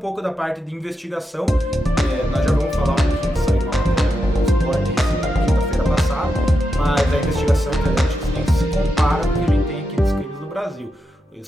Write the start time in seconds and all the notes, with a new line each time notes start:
1.48 D2 A3 D4 F4 C5, kick, closed hi-hat
1.60 closed hi-hat
1.73 D1, closed hi-hat
1.85 D1 D5, closed hi-hat, high conga
1.98 D2, kick, clap, closed hi-hat
2.10 closed hi-hat
2.23 D1 D5
2.35 D1, kick, closed hi-hat
2.48 D2, kick, closed hi-hat
2.60 D5, closed hi-hat
2.73 D1, closed hi-hat
2.86 closed hi-hat, high conga
2.98 D2 D5, kick, clap, closed hi-hat
3.11 closed hi-hat
3.23 D1, closed hi-hat, high conga
3.35 D1 A#4, closed hi-hat
3.48 G2 G3 D4 A#4, kick, closed hi-hat
3.61 closed hi-hat
3.73 G1 C5, clap, closed hi-hat
3.85 G1, closed hi-hat, high conga
3.98 G2, kick, clap, closed hi-hat
4.11 closed hi-hat
4.23 G1
4.35 G1, closed hi-hat
4.48 G2 C5, kick, closed hi-hat
4.61 closed hi-hat, high conga
4.73 G1, closed hi-hat
4.86 closed hi-hat
4.98 G2 D#5, kick, clap, closed hi-hat
5.11 closed hi-hat, high conga
5.23 G1 F5, closed hi-hat
5.35 G1, closed hi-hat, high conga
5.48 D#2 A#3 D#4 A#4, kick, closed hi-hat
5.61 closed hi-hat
5.73 D#1, closed hi-hat
5.85 D#1 C5, closed hi-hat, high conga
5.98 D#2, kick, clap, closed hi-hat
6.11 closed hi-hat
6.23 D#1 C5
6.35 D#1, kick, closed hi-hat
6.48 D#2, kick, closed hi-hat
6.60 C5, closed hi-hat
6.73 D#1, closed hi-hat
6.85 closed hi-hat, high conga
6.98 D#2 C5, kick, clap, closed hi-hat
7.10 closed hi-hat
7.23 D#1, closed hi-hat, high conga
7.35 D#1 A4, closed hi-hat
7.48 D#2 D4 C5, kick, closed hi-hat
7.61 closed hi-hat
7.73 D#1 A#4, clap, closed hi-hat
7.85 D#1, closed hi-hat, high conga
7.98 D#2, kick, clap, closed hi-hat
8.10 closed hi-hat
8.23 D#1
8.35 D#1, closed hi-hat
8.48 D#2 A#4, kick, closed hi-hat
8.60 closed hi-hat, high conga
8.73 D#1, closed hi-hat
8.85 closed hi-hat
8.98 D#2 A4, kick, clap, closed hi-hat
9.10 closed hi-hat, high conga
9.23 D#1 F4, closed hi-hat
9.35 D#1, closed hi-hat, high conga
9.48 G2 G3 D4 F4 G4 A#4, kick
9.98 G2 G4, kick